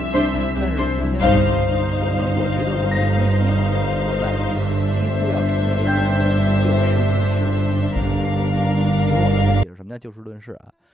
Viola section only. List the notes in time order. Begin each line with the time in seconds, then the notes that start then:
0.12 D4 C5
0.33 D4 E4
0.54 D4 G4
0.76 D4 C5
1.00 D4 E4
1.21 D#4
4.60 D4
7.96 D4